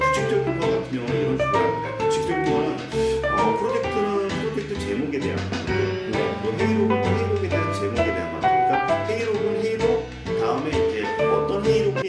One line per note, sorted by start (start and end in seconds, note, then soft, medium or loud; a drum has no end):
0.00 0.14 D2 medium
0.00 0.15 C5 medium
0.00 ride soft
0.15 0.60 C2 medium
0.15 0.39 C3 medium
0.15 0.39 E3 medium
0.15 0.39 G3 medium
0.15 0.39 C4 medium
0.15 0.39 E4 medium
0.15 0.46 G4 medium
0.15 0.39 A4 medium
0.15 ride medium
0.47 0.90 E4 medium
0.61 1.06 B1 medium
0.61 0.74 C3 medium
0.61 0.74 E3 medium
0.61 0.74 G3 medium
0.61 0.74 C4 medium
0.61 0.74 E4 medium
0.61 0.74 A4 medium
0.61 hi-hat pedal medium
0.61 ride medium
0.93 ride soft
1.07 1.52 C2 medium
1.07 1.30 C3 medium
1.07 1.30 E3 medium
1.07 1.31 G3 medium
1.07 1.31 C4 medium
1.07 1.31 E4 medium
1.07 1.31 A4 medium
1.07 ride medium
1.39 1.53 D5 loud
1.39 kick soft
1.53 1.98 A1 medium
1.53 1.66 C3 medium
1.53 1.66 E3 medium
1.53 1.66 G3 medium
1.53 1.66 C4 medium
1.53 1.66 E4 medium
1.53 1.66 A4 medium
1.53 1.85 A#4 medium
1.53 hi-hat pedal medium
1.53 ride medium
1.85 1.99 C5 medium
1.99 2.44 D2 medium
1.99 2.23 D3 medium
1.99 2.23 A3 medium
1.99 2.23 C4 medium
1.99 2.23 F#4 medium
1.99 2.30 A4 medium
1.99 2.23 A4 medium
1.99 ride medium
2.31 2.73 F#4 medium
2.45 2.90 B1 medium
2.45 2.58 D3 medium
2.45 2.58 A3 medium
2.45 2.58 C4 medium
2.45 2.58 F#4 medium
2.45 2.58 A4 loud
2.45 hi-hat pedal medium
2.45 ride medium
2.77 snare soft
2.91 3.36 C2 medium
2.91 3.14 D3 medium
2.91 3.15 A3 medium
2.91 3.15 C4 medium
2.91 3.15 F#4 medium
2.91 3.15 A4 medium
2.91 ride medium
3.24 3.37 D5 loud
3.37 3.81 A1 medium
3.37 3.49 D3 medium
3.37 3.50 A3 medium
3.37 3.50 C4 medium
3.37 3.50 F#4 medium
3.37 3.50 A4 medium
3.37 3.69 A#4 medium
3.37 hi-hat pedal medium
3.37 ride medium
3.69 3.83 C5 loud
3.69 ride soft
3.83 4.27 E2 medium
3.83 4.07 E3 medium
3.83 4.07 B3 medium
3.83 4.07 D4 medium
3.83 4.07 G4 medium
3.83 4.14 G4 medium
3.83 ride medium
4.14 4.60 E4 medium
4.29 4.73 D2 medium
4.29 4.41 E3 medium
4.29 4.42 B3 medium
4.29 4.42 D4 medium
4.29 4.42 G4 medium
4.29 hi-hat pedal medium
4.29 ride medium
4.61 ride soft
4.75 5.19 E2 medium
4.75 4.98 E3 medium
4.75 4.98 B3 medium
4.75 4.98 D4 medium
4.75 4.99 G4 medium
4.75 ride soft
5.20 5.50 F#2 medium
5.20 5.33 E3 medium
5.20 5.33 B3 medium
5.20 5.33 D4 medium
5.20 5.34 G4 medium
5.20 hi-hat pedal medium
5.36 snare medium
5.52 muted upright bass stroke soft
5.52 snare medium
5.67 5.96 G2 medium
5.67 5.90 D3 soft
5.67 5.90 F#3 medium
5.67 6.11 F#3 medium
5.67 5.91 B3 medium
5.67 5.91 D4 medium
5.67 6.11 F#4 medium
5.67 5.91 G4 medium
5.67 kick medium
5.67 crash medium
5.98 muted upright bass stroke soft
6.12 6.57 A2 medium
6.12 6.25 D3 medium
6.12 6.25 F#3 medium
6.12 6.56 G3 medium
6.12 6.25 B3 medium
6.12 6.25 D4 medium
6.12 6.25 G4 medium
6.12 6.56 G4 medium
6.12 hi-hat pedal medium
6.12 ride medium
6.44 ride soft
6.58 7.03 G2 medium
6.58 6.82 D3 medium
6.58 6.82 F#3 medium
6.58 6.90 A3 medium
6.58 6.82 B3 medium
6.58 6.82 D4 medium
6.58 6.82 G4 medium
6.58 6.90 A4 medium
6.58 ride medium
6.90 7.04 B3 medium
6.90 7.04 B4 medium
7.03 7.49 F#2 medium
7.03 7.16 D3 medium
7.03 7.16 F#3 medium
7.03 7.36 G3 soft
7.03 7.16 B3 medium
7.03 7.16 D4 medium
7.03 7.17 G4 medium
7.03 7.36 G4 medium
7.03 hi-hat pedal medium
7.03 ride medium
7.36 ride soft
7.49 7.95 G2 medium
7.49 7.73 G3 medium
7.49 7.74 D4 medium
7.49 7.94 D4 medium
7.49 7.74 E4 medium
7.49 7.74 B4 medium
7.49 7.94 D5 medium
7.49 ride medium
7.95 8.41 E2 medium
7.95 8.08 G3 medium
7.95 8.09 D4 medium
7.95 8.09 E4 medium
7.95 8.40 E4 soft
7.95 8.09 B4 loud
7.95 8.40 E5 medium
7.95 hi-hat pedal medium
7.95 ride medium
8.41 8.87 B1 medium
8.41 8.65 G3 medium
8.41 8.65 D4 medium
8.41 8.66 E4 medium
8.41 8.73 F#4 medium
8.41 8.66 B4 medium
8.41 8.73 F#5 loud
8.41 ride medium
8.73 8.88 G4 medium
8.73 8.88 G5 loud
8.88 9.33 G1 medium
8.88 9.01 G3 medium
8.88 9.01 D4 medium
8.88 9.01 E4 medium
8.88 9.08 E4 medium
8.88 9.01 B4 medium
8.88 9.08 E5 medium
8.88 hi-hat pedal medium
8.88 ride medium
9.04 snare soft
9.19 snare soft
9.34 9.79 A1 medium
9.34 9.58 E3 medium
9.34 9.58 G3 medium
9.34 9.58 C#4 medium
9.34 9.58 E4 medium
9.34 9.58 A4 medium
9.34 ride medium
9.79 10.25 B1 loud
9.79 9.92 E3 medium
9.79 9.92 G3 medium
9.79 9.92 C#4 medium
9.79 9.93 E4 medium
9.79 9.93 A4 medium
9.79 hi-hat pedal medium
9.79 ride medium
10.12 ride soft
10.25 10.71 A1 medium
10.25 10.49 E3 medium
10.25 10.50 G3 medium
10.25 10.50 C#4 medium
10.25 10.50 E4 medium
10.25 10.50 A4 medium
10.25 ride medium
10.58 ride soft
10.71 11.17 E2 medium
10.71 10.84 E3 medium
10.71 10.84 G3 medium
10.71 10.85 C#4 medium
10.71 10.85 E4 medium
10.71 10.85 A4 medium
10.71 hi-hat pedal medium
10.71 ride medium
10.88 snare soft
11.03 11.18 A4 medium
11.03 snare soft
11.17 11.63 D2 medium
11.17 11.42 D3 medium
11.17 11.42 A3 medium
11.17 11.42 C4 medium
11.17 11.42 F#4 medium
11.17 11.42 A4 medium
11.17 11.92 D5 medium
11.17 ride medium
11.63 12.03 C2 loud
11.63 11.76 D3 medium
11.63 11.77 A3 medium
11.63 11.77 C4 medium
11.63 11.77 F#4 medium
11.63 11.77 A4 medium
11.63 hi-hat pedal medium
11.63 ride medium
11.96 12.03 C5 medium
11.96 snare medium
11.96 ride soft